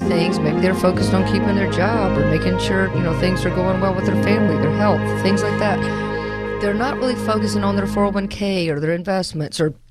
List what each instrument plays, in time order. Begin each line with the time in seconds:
Already playing: felt piano F2 G#3 F4 G4, harp F3 F4 G#4
0.04 double bass section F2, felt piano G#3 F4 G4, cello section A#3, viola section F4, harp G4, violin section G#4
0.08 violin section F5
0.27 violin section F4 C5, viola section G4
0.35 harp F4
0.47 viola section F4, violin section G#4 F5
0.65 harp G#4
0.73 violin section F4 C5, viola section G4
0.94 double bass section G#1, felt piano G#2, harp G#2, cello section A#3, viola section A#4, violin section A#4 D#5
1.19 viola section G#4, violin section G#4 C5
1.28 harp D#4
1.43 viola section A#4, violin section A#4 D#5
1.61 harp A#4
1.67 viola section G#4, violin section G#4 C5
1.92 double bass section G#1, cello section G#3, felt piano C4 D#4 A#4, viola section A#4, violin section C5 D#5, harp C5
2.17 viola section G#4, violin section C5
2.27 harp A#4
2.42 viola section A#4, violin section A#4 D#5
2.61 harp C3
2.68 viola section G#4, violin section C5
2.93 double bass section G#1, felt piano C3 D#4 A#4, harp D#4, viola section A#4, violin section C5 D#5
3.19 viola section G#4, violin section C5
3.31 harp A#3
3.47 viola section A#4, violin section C#5 D#5
3.67 harp A#4
3.73 viola section G#4, violin section C5
4.00 double bass section G#1, felt piano G#2, harp G#2, cello section G#3, viola section G#4, violin section A#4 C5
4.08 felt piano G#3, harp G#3
4.15 felt piano C4, harp C4
4.22 felt piano D#4, harp D#4
4.29 felt piano A#4, harp A#4
4.36 felt piano D#5, harp D#5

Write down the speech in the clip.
things, maybe they're focused on keeping their job or making sure, you know, things are going well with their family, their health, things like that. They're not really focusing on their 401k or their investments or